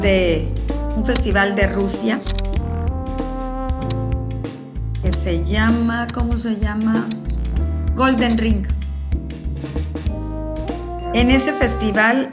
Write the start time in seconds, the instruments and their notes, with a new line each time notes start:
Already playing: trombone E4
0.03 upright bass G1, grand piano F3 A#3 C4, kick, ride
0.08 grand piano D4 A4
0.56 upright bass A1, snare, ride
0.68 trombone D4, snare, hi-hat pedal, ride
0.89 snare
1.01 trombone C4
1.19 kick, ride
1.28 trombone C4, kick, ride
1.32 trombone A#3
1.62 upright bass A#1, kick
1.80 snare, ride
1.94 trombone G3, snare, hi-hat pedal, ride
2.25 upright bass F1, trombone G3
2.45 ride
2.53 upright bass E1, grand piano E3 G3 A#3, kick, ride
2.57 trombone A#3, grand piano D4 G4
2.88 trombone C4, kick
3.06 upright bass E1, snare, ride
3.18 snare, hi-hat pedal, ride
3.39 snare
3.69 kick, ride
3.78 upright bass A1, grand piano C#3 G3 A3, ride
3.83 grand piano C4 F4
4.12 kick
4.31 ride
4.44 snare, hi-hat pedal, ride
4.75 upright bass A1
4.95 ride
5.03 upright bass D2, grand piano D3 A3 F4, kick, ride
5.08 grand piano C4 E4
5.57 upright bass E2, ride
5.69 snare, hi-hat pedal, ride
5.89 snare
6.20 kick, ride
6.31 kick, ride
6.62 upright bass F2, kick
6.81 snare, ride
6.93 grand piano D3 F3 A3 C4 E4, snare, hi-hat pedal, ride
7.25 upright bass A#1
7.45 ride
7.53 upright bass D#2, grand piano D#3 G3 A#3, kick, ride
7.58 grand piano C#4 E4
7.88 kick
8.06 upright bass C#2, ride
8.18 snare, hi-hat pedal, ride
8.50 kick
8.69 kick, ride
8.82 ride
9.11 grand piano D#3 G3 A#3 C#4 E4, kick
9.30 snare, ride
9.44 upright bass C#2
9.64 snare
9.75 upright bass D#2, snare
9.95 snare
10.03 upright bass G#1, grand piano D#3 G#3 A#3, vibraphone D#5, kick, ride
10.08 grand piano C4 G4, trombone D#4
10.56 upright bass A#1, snare, ride
10.63 trombone G4, vibraphone G5
10.68 trombone F4, vibraphone F5, snare, hi-hat pedal, ride
10.99 trombone F4, vibraphone F5
11.19 kick, ride
11.30 trombone G4, vibraphone G5, kick, ride
11.62 upright bass C2, kick
11.81 ride
11.93 trombone G4, vibraphone G5, snare, hi-hat pedal, ride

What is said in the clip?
de, un festival de Rusia, que se llama, ¿cómo se llama? Golden Ring. En ese festival,